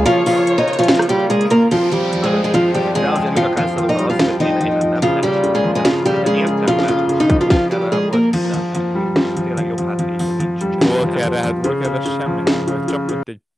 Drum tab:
CC |------------------------------------------------------------------------------------------------|------------------------------------------------------------------------------------------------|------------------------------------------------------------------------------------------------|------------------------------------------------------------------------------------------------|
HH |x-----------o-----------x-----------x--x--x--x------x---x---x-----------x-----x-----x-----------|x-----------x-----------x-----------------------x-----------x-----------x-----------x-----------|x-----------x-----------x-----------x-----------x-----------------------x-----------x-----------|x-----------x-----------x-----------------------x-----------x-----------x-----------x-----------|
SD |------------------------------------------------o-----r-----------------------------------------|------------------------------------------------------------------------------------------------|------------------------------------------------o-----------------------------------------------|------------------------------------------------o-----------------------------------------------|
BD |------------------------------------------------------------------------------------------------|------------------------------------------------------------------------------------------------|------------------------------------------------------------------------------------------------|------------------------------------------------------------------------------------------------|

CC |------------------------------------------------------------------------------------------------|x-----------------------------------------------------------------------------------------------|------------------------------------------------------------------------------------------------|------------------------------------------------------------------------------------------------|
HH |x-----------x-----------x-----------x-----------------------------------------------------------|x-----------x-----------x-----------------------x-----------x-----------x-----------x-----------|x-----------o-----------x-----------x-----------x-----------------------x-----------x-----------|x-----------x-----------x-----------------------x-----------x-----------x-----------x-----------|
SD |------o-----------------------------------------o-----------------------------------------------|------------------------------------------------o-----------------------------------------------|------------------------------------------------o-----------------------------------------------|------------------------------------------------o-----------------------------------------------|
BD |------------------------------------o-----------o-----------------------------------------------|------------------------------------------------------------------------------------------------|------------------------------------------------------------------------------------------------|------------------------------------------------------------------------------------------------|